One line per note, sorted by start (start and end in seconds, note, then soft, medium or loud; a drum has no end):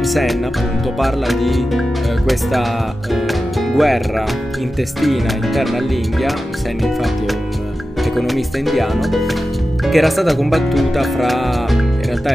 0.00 0.28 D#2 medium
0.00 0.53 D#3 soft
0.00 0.52 F#3 soft
0.00 0.52 C#4 medium
0.00 0.52 F4 medium
0.09 closed hi-hat soft
0.32 0.54 A#1 medium
0.32 closed hi-hat soft
0.55 0.77 A#1 medium
0.55 1.46 A#2 medium
0.55 1.21 F#3 medium
0.55 1.22 C#4 soft
0.55 1.22 F4 medium
0.55 kick soft
0.55 cross-stick soft
0.55 closed hi-hat soft
0.79 closed hi-hat soft
1.01 1.45 A#1 medium
1.01 closed hi-hat soft
1.24 1.68 B3 medium
1.24 1.68 F4 medium
1.24 1.68 A#4 medium
1.24 cross-stick soft
1.24 closed hi-hat soft
1.47 2.14 C#2 medium
1.47 2.39 C#3 soft
1.47 kick soft
1.47 closed hi-hat soft
1.71 2.37 B3 medium
1.71 2.37 F4 medium
1.71 2.38 A#4 medium
1.71 closed hi-hat soft
1.95 cross-stick soft
1.95 closed hi-hat soft
2.17 2.39 G#1 medium
2.17 kick soft
2.17 closed hi-hat soft
2.40 2.63 G#1 medium
2.40 3.31 G#2 medium
2.40 2.87 B3 medium
2.40 2.87 F4 medium
2.40 2.88 A#4 medium
2.40 kick soft
2.40 closed hi-hat soft
2.64 cross-stick medium
2.64 closed hi-hat soft
2.87 3.30 G#1 medium
2.87 closed hi-hat soft
3.09 3.53 A#3 medium
3.09 3.53 F4 medium
3.09 3.53 G#4 medium
3.09 kick soft
3.09 closed hi-hat soft
3.32 3.99 F#2 medium
3.32 4.23 F#3 soft
3.32 kick soft
3.32 cross-stick medium
3.32 closed hi-hat soft
3.56 4.22 A#3 medium
3.56 4.22 F4 medium
3.56 4.23 G#4 medium
3.56 closed hi-hat soft
3.80 closed hi-hat soft
4.03 4.25 C#2 medium
4.03 closed hi-hat soft
4.26 4.48 C#2 medium
4.26 5.17 C#3 medium
4.26 4.73 A#3 medium
4.26 4.73 F4 soft
4.26 4.73 G#4 medium
4.26 kick soft
4.26 cross-stick soft
4.26 closed hi-hat soft
4.50 closed hi-hat soft
4.73 5.16 F2 medium
4.73 closed hi-hat soft
4.96 5.39 G#3 medium
4.96 5.39 C#4 medium
4.96 5.39 E4 medium
4.96 cross-stick soft
4.96 closed hi-hat soft
5.19 5.85 A#1 medium
5.19 6.10 A#2 soft
5.19 kick soft
5.19 closed hi-hat soft
5.43 6.08 G#3 medium
5.43 6.09 C#4 medium
5.43 6.09 E4 medium
5.43 closed hi-hat soft
5.66 cross-stick medium
5.66 closed hi-hat soft
5.89 6.11 E2 medium
5.89 kick medium
5.89 closed hi-hat soft
6.12 6.34 D#2 medium
6.12 7.02 D#3 medium
6.12 6.78 G3 soft
6.12 6.78 C#4 soft
6.12 6.78 E4 medium
6.12 kick soft
6.12 closed hi-hat soft
6.36 cross-stick soft
6.36 closed hi-hat soft
6.58 7.01 A#1 medium
6.58 closed hi-hat soft
6.82 7.24 D#4 medium
6.82 7.25 F#4 medium
6.82 7.25 B4 medium
6.82 kick soft
6.82 closed hi-hat soft
7.05 7.71 G#1 medium
7.05 7.95 G#3 soft
7.05 kick medium
7.05 cross-stick medium
7.05 closed hi-hat soft
7.28 7.94 D#4 medium
7.28 7.94 F#4 medium
7.28 7.94 B4 medium
7.28 closed hi-hat soft
7.51 closed hi-hat soft
7.73 7.95 D#2 medium
7.73 closed hi-hat soft
7.96 8.19 D#2 medium
7.96 8.87 D#3 soft
7.96 8.43 D#4 soft
7.96 8.43 F#4 medium
7.96 8.44 B4 medium
7.96 kick soft
7.96 cross-stick soft
7.96 closed hi-hat soft
8.21 closed hi-hat soft
8.43 8.87 D#2 medium
8.43 closed hi-hat soft
8.65 9.09 D#4 medium
8.65 9.09 G#4 medium
8.65 9.09 B4 medium
8.65 cross-stick soft
8.65 closed hi-hat soft
8.89 9.55 F1 medium
8.89 9.80 F3 soft
8.89 kick medium
8.89 closed hi-hat soft
9.12 9.78 D#4 medium
9.12 9.79 G#4 medium
9.12 9.79 B4 medium
9.12 closed hi-hat soft
9.35 cross-stick medium
9.35 closed hi-hat soft
9.59 9.81 B1 medium
9.59 kick medium
9.59 closed hi-hat soft
9.82 10.04 E1 medium
9.82 10.73 E3 medium
9.82 10.49 D4 soft
9.82 10.49 G#4 medium
9.82 10.49 C#5 medium
9.82 kick soft
9.82 closed hi-hat soft
10.05 cross-stick medium
10.05 closed hi-hat soft
10.28 10.72 B1 medium
10.28 closed hi-hat soft
10.52 10.95 F#3 medium
10.52 10.95 C#4 medium
10.52 10.96 F4 medium
10.52 kick soft
10.52 closed hi-hat soft
10.75 11.41 D#2 medium
10.75 11.66 D#3 soft
10.75 kick soft
10.75 cross-stick medium
10.75 closed hi-hat soft
10.99 11.65 F#3 medium
10.99 11.65 C#4 medium
10.99 11.65 F4 medium
10.99 closed hi-hat soft
11.22 closed hi-hat soft
11.44 11.66 A#1 medium
11.44 closed hi-hat soft
11.68 11.90 C2 medium
11.68 12.34 C3 medium
11.68 12.34 A#3 medium
11.68 12.34 E4 medium
11.68 12.34 G#4 medium
11.68 kick medium
11.68 cross-stick medium
11.68 closed hi-hat soft
11.92 closed hi-hat soft
12.14 12.34 D#2 medium
12.14 closed hi-hat soft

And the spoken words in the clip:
Sen appunto parla di eh, questa eh, guerra intestina interna all'India, Sen infatti è un economista indiano, che era stata combattuta fra, in realtà